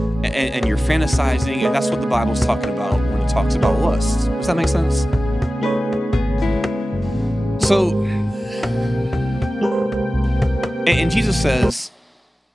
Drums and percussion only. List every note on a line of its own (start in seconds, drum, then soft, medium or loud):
0.12 cajon slap soft
0.41 cajon slap soft
0.63 cajon slap loud
0.91 cajon slap soft
1.13 cajon bass loud
1.42 cajon bass medium
1.63 cajon slap soft
1.92 cajon slap medium
2.13 cajon slap soft
2.42 cajon bass loud
2.63 cajon slap loud
2.92 cajon bass medium
3.63 cajon bass loud
3.92 cajon slap soft
4.13 cajon slap soft
4.42 cajon slap soft
4.64 cajon slap loud
4.92 cajon slap soft
5.13 cajon bass loud
5.42 cajon bass medium
5.63 cajon slap soft
5.93 cajon slap medium
6.13 cajon bass medium
6.64 cajon slap loud
6.92 cajon slap soft
7.63 cajon bass loud
7.92 cajon slap soft
8.12 cajon slap soft
8.42 cajon slap soft
8.63 cajon slap loud
8.91 cajon slap soft
9.13 cajon bass loud
9.42 cajon bass medium
9.63 cajon slap soft
9.92 cajon slap medium
10.13 cajon slap soft
10.42 cajon bass loud
10.63 cajon slap loud
10.92 cajon bass medium
11.63 cajon bass loud